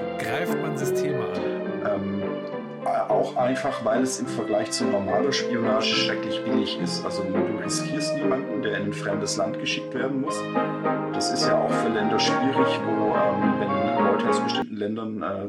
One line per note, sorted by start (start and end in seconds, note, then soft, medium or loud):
0.00 0.62 F1 medium
0.00 0.63 F2 medium
0.00 0.82 F2 medium
0.00 1.68 A3 soft
0.00 0.50 A4 soft
0.00 0.21 B4 medium
0.00 0.78 F5 medium
0.23 0.82 D4 soft
0.23 0.49 A4 medium
0.50 0.72 D3 soft
0.50 0.72 A3 soft
0.50 0.72 D4 soft
0.50 0.72 F4 soft
0.50 0.82 F4 soft
0.50 0.78 G4 medium
0.50 1.37 A4 soft
0.79 1.48 F#1 medium
0.79 1.48 F#2 medium
0.79 1.68 F#2 soft
0.79 1.06 F#4 medium
0.79 1.65 D#5 medium
1.09 1.68 C4 soft
1.09 1.35 A4 medium
1.37 1.58 F#3 soft
1.37 1.58 A3 soft
1.37 1.58 C4 soft
1.37 1.58 D#4 soft
1.37 1.68 D#4 soft
1.37 1.68 A4 soft
1.37 1.63 C5 medium
1.65 2.35 G1 soft
1.65 2.35 G2 medium
1.65 3.41 G2 soft
1.65 3.05 G4 medium
1.65 2.96 D5 soft
1.95 3.09 D3 soft
2.23 2.44 D3 soft
2.23 2.44 G3 soft
2.23 3.40 B3 soft
2.23 2.45 B3 soft
2.23 2.45 D4 soft
2.52 3.21 D2 soft
2.52 2.60 B3 soft
2.52 3.95 G4 soft
2.81 2.89 C4 soft
2.81 3.41 D4 soft
3.09 3.31 D3 soft
3.09 3.41 D3 soft
3.09 3.31 G3 soft
3.09 3.18 D4 soft
3.38 4.07 C2 soft
3.38 4.23 C3 soft
3.38 3.65 E5 soft
3.68 4.51 C4 soft
3.68 3.76 D5 soft
3.94 4.16 C3 soft
3.94 4.16 G3 soft
3.94 4.17 C4 soft
3.94 4.17 E4 soft
3.94 4.80 E4 soft
3.94 4.80 G4 soft
3.94 4.05 C5 soft
4.23 4.92 C2 soft
4.23 5.08 C3 soft
4.23 4.77 E4 medium
4.23 5.08 E5 medium
4.53 5.65 C4 soft
4.80 5.02 C3 soft
4.80 5.02 G3 soft
4.80 5.02 C4 soft
4.80 6.21 E4 soft
4.80 5.02 E4 soft
4.80 5.07 G4 medium
4.80 5.12 G4 soft
5.08 5.77 C2 medium
5.08 6.81 C3 soft
5.08 5.35 A4 medium
5.08 6.76 C5 medium
5.37 6.49 A3 soft
5.37 5.63 B4 medium
5.64 5.87 C3 medium
5.64 5.87 A3 soft
5.64 7.67 C4 soft
5.64 5.87 C4 medium
5.64 5.87 E4 medium
5.64 5.91 A4 medium
5.93 6.62 C2 medium
5.93 6.74 E4 medium
5.93 6.82 A4 soft
6.22 6.81 E4 soft
6.50 6.72 C3 medium
6.50 6.81 A3 soft
6.50 6.72 A3 medium
6.50 6.72 C4 medium
6.50 6.72 E4 medium
6.78 7.48 F1 medium
6.78 7.48 F2 medium
6.78 7.67 F3 medium
6.78 7.08 G#4 medium
7.06 7.35 F4 soft
7.06 7.35 C5 medium
7.35 7.58 C3 soft
7.35 7.58 F3 soft
7.35 7.58 G#3 soft
7.35 7.58 F4 soft
7.35 7.67 F4 soft
7.35 7.68 G#4 soft
7.35 7.64 C#5 soft
7.63 8.34 D#2 medium
7.63 8.35 D#2 medium
7.63 8.55 D#3 soft
7.63 8.19 D#4 medium
7.63 8.49 D#5 medium
7.95 9.10 D#4 soft
8.22 8.45 D#3 soft
8.22 8.45 G3 soft
8.22 8.45 A#3 soft
8.22 8.45 D#4 soft
8.22 8.50 G4 soft
8.22 8.55 G4 soft
8.22 8.55 A#4 soft
8.51 9.22 G#1 soft
8.51 9.22 G#2 soft
8.51 10.26 G#2 soft
8.51 9.93 G#4 soft
8.51 9.80 C5 soft
8.82 9.97 D#3 soft
9.11 9.32 D#3 soft
9.11 9.32 G#3 soft
9.11 9.33 C4 soft
9.11 11.41 D#4 soft
9.11 9.33 D#4 soft
9.39 10.10 D#2 soft
9.39 9.47 D#2 soft
9.39 10.84 C5 soft
9.69 9.77 F2 soft
9.69 10.55 G#4 soft
9.98 10.06 G2 soft
9.98 10.29 D#3 soft
9.98 10.20 D#3 soft
9.98 10.20 G#3 soft
9.98 10.20 C4 soft
9.98 10.20 D#4 soft
10.26 10.98 G#1 medium
10.26 12.01 G#2 soft
10.26 10.98 G#2 soft
10.26 13.65 D#3 soft
10.26 11.94 D#4 soft
10.26 10.53 C5 medium
10.26 10.54 D#5 medium
10.26 10.33 C6 medium
10.55 10.66 D#3 soft
10.55 10.64 D#3 soft
10.55 10.64 C4 soft
10.55 10.64 D#4 soft
10.55 10.82 G#4 soft
10.55 10.65 G#4 soft
10.55 10.64 C5 soft
10.55 10.66 D#5 soft
10.55 10.61 G#5 medium
10.83 10.94 D#3 soft
10.83 10.93 D#3 soft
10.83 10.93 C4 soft
10.83 10.93 D#4 soft
10.83 11.11 G4 soft
10.83 10.95 G#4 soft
10.83 10.93 A#4 soft
10.83 12.01 C5 soft
10.83 10.95 D#5 soft
10.83 10.91 G5 medium
11.12 11.84 D#2 soft
11.12 11.85 D#2 medium
11.12 11.39 F4 medium
11.12 11.21 G#4 soft
11.12 11.70 G#4 soft
11.12 11.43 F5 medium
11.41 11.51 D#3 soft
11.41 11.50 D#3 soft
11.41 11.51 C4 soft
11.41 11.49 D#4 soft
11.41 11.68 D#4 soft
11.41 12.56 D#4 soft
11.41 11.50 G4 soft
11.41 11.53 G#4 soft
11.41 11.69 D#5 medium
11.41 11.52 D#5 soft
11.69 11.79 D#3 soft
11.69 11.78 D#3 soft
11.69 11.78 C4 soft
11.69 11.79 D#4 soft
11.69 11.96 F4 soft
11.69 11.81 G#4 soft
11.69 11.98 G#4 medium
11.69 12.01 G#4 soft
11.69 11.80 D#5 soft
11.69 11.99 F5 medium
11.98 12.70 A#1 medium
11.98 12.87 A#2 soft
11.98 12.71 A#2 medium
11.98 12.83 C#4 soft
11.98 12.52 G4 medium
11.98 12.56 A#4 medium
11.98 12.54 G5 medium
12.26 12.37 D#3 soft
12.26 12.36 D#3 soft
12.26 12.36 C#4 soft
12.26 12.87 C#4 soft
12.26 12.37 D#4 soft
12.26 12.38 A#4 soft
12.26 12.38 C#5 soft
12.55 12.65 D#3 soft
12.55 12.66 D#3 soft
12.55 12.66 C#4 soft
12.55 12.65 D#4 soft
12.55 13.41 D#4 soft
12.55 12.82 A#4 medium
12.55 12.67 A#4 soft
12.55 12.87 A#4 soft
12.55 12.84 C#5 medium
12.55 12.67 C#5 soft
12.55 12.61 A#5 medium
12.83 13.55 C2 medium
12.83 13.72 C3 soft
12.83 13.56 C3 medium
12.83 13.70 C4 soft
12.83 13.65 G#4 medium
12.83 13.68 C5 medium
12.83 13.67 G#5 medium
13.12 13.23 D#3 soft
13.12 13.22 G#3 soft
13.12 13.72 C4 soft
13.12 13.22 C4 soft
13.12 13.22 D#4 soft
13.12 13.23 G#4 soft
13.12 13.24 C5 soft
13.40 13.51 D#3 soft
13.40 13.50 G#3 soft
13.40 13.50 C4 soft
13.40 13.72 D#4 soft
13.40 13.51 D#4 soft
13.40 14.26 G#4 soft
13.40 13.53 G#4 soft
13.40 13.52 C5 soft
13.68 14.41 A#1 medium
13.68 14.41 A#2 medium
13.68 14.62 A#2 medium
13.68 14.62 F3 medium
13.68 14.62 C#4 medium
13.68 13.96 C#5 medium
13.68 13.98 F5 medium
13.68 13.75 C#6 medium
13.96 14.08 F3 soft
13.96 14.07 G#3 soft
13.96 14.07 C#4 soft
13.96 14.07 F4 soft
13.96 14.09 G#4 soft
13.96 14.25 A#4 medium
13.96 14.07 C#5 medium
13.96 14.10 C#5 soft
13.96 14.03 A#5 medium
14.26 14.36 F3 soft
14.26 14.36 G#3 medium
14.26 14.36 C#4 soft
14.26 14.35 F4 soft
14.26 14.53 G#4 medium
14.26 14.62 G#4 soft
14.26 14.38 G#4 soft
14.26 14.37 C5 medium
14.26 14.37 C#5 soft
14.26 14.54 G#5 medium
14.54 14.62 F1 medium
14.54 14.62 F2 medium
14.54 14.62 F4 soft
14.54 14.62 G4 medium
14.54 14.62 A#4 medium
14.54 14.61 G5 medium